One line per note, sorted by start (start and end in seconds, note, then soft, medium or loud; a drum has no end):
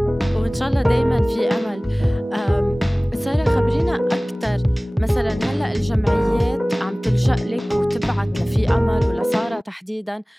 0.00 0.15 E1 loud
0.06 0.79 G#3 medium
0.06 0.80 B3 medium
0.06 0.80 E4 medium
0.06 0.81 B4 loud
0.20 0.48 F#1 loud
0.20 snare loud
0.53 0.81 D#1 medium
0.73 kick medium
0.84 1.13 E1 loud
0.84 1.91 G#3 loud
0.84 1.92 B3 medium
0.84 1.92 E4 medium
0.84 1.93 G#4 loud
0.84 1.35 A#4 loud
0.84 kick loud
1.18 kick loud
1.38 2.12 B4 medium
1.51 snare loud
1.84 2.11 G#1 medium
2.00 3.05 G#3 medium
2.00 3.05 B3 medium
2.00 3.06 E4 medium
2.00 3.06 B4 loud
2.04 kick medium
2.37 snare soft
2.48 2.76 E1 medium
2.48 2.67 G#4 medium
2.48 kick loud
2.81 3.09 F#1 loud
2.81 snare loud
3.12 3.42 G1 medium
3.12 3.43 G#3 medium
3.12 3.44 B3 medium
3.12 3.44 E4 medium
3.12 3.45 B4 medium
3.34 kick medium
3.46 3.74 G#1 loud
3.46 5.11 F#3 medium
3.46 5.12 B3 medium
3.46 5.12 D#4 medium
3.46 5.13 G#4 loud
3.46 3.96 A#4 loud
3.46 kick loud
3.46 closed hi-hat medium
3.79 kick loud
3.79 closed hi-hat medium
3.99 4.72 B4 medium
4.10 snare loud
4.10 closed hi-hat medium
4.43 4.72 B1 medium
4.43 closed hi-hat medium
4.65 kick medium
4.76 closed hi-hat medium
4.97 kick medium
5.09 5.37 F#1 medium
5.09 5.27 G#4 medium
5.09 kick loud
5.09 closed hi-hat medium
5.27 6.01 F#3 medium
5.27 6.01 B3 medium
5.27 6.02 D#4 medium
5.27 6.02 G#4 loud
5.27 closed hi-hat soft
5.41 5.70 G#1 medium
5.41 snare loud
5.41 closed hi-hat medium
5.75 6.03 G1 medium
5.75 closed hi-hat medium
5.95 kick medium
6.06 6.35 G#1 loud
6.06 7.13 F#3 medium
6.06 7.13 B3 medium
6.06 7.14 D#4 medium
6.06 7.14 G#4 loud
6.06 6.57 A#4 loud
6.06 kick loud
6.06 closed hi-hat medium
6.40 kick medium
6.40 closed hi-hat medium
6.60 7.33 B4 medium
6.71 snare loud
6.71 closed hi-hat medium
7.04 7.33 B1 loud
7.04 closed hi-hat medium
7.23 8.27 F#3 medium
7.23 8.28 B3 medium
7.23 8.28 D#4 medium
7.23 8.28 G#4 loud
7.23 kick medium
7.37 closed hi-hat medium
7.59 snare soft
7.70 7.98 F#1 medium
7.70 7.88 G#4 medium
7.70 closed hi-hat medium
7.91 closed hi-hat soft
8.02 8.31 G#1 medium
8.02 snare loud
8.02 closed hi-hat medium
8.32 8.63 D#1 medium
8.32 8.64 F#3 medium
8.32 8.65 B3 medium
8.32 8.65 D#4 medium
8.32 8.66 G#4 medium
8.32 closed hi-hat medium
8.56 kick loud
8.66 8.96 E1 loud
8.66 9.62 G#3 loud
8.66 9.62 B3 medium
8.66 9.62 E4 medium
8.66 9.62 G#4 loud
8.66 9.18 A#4 medium
8.66 kick loud
8.66 closed hi-hat medium
9.01 kick loud
9.01 closed hi-hat medium
9.21 9.62 B4 medium
9.32 snare loud
9.32 closed hi-hat medium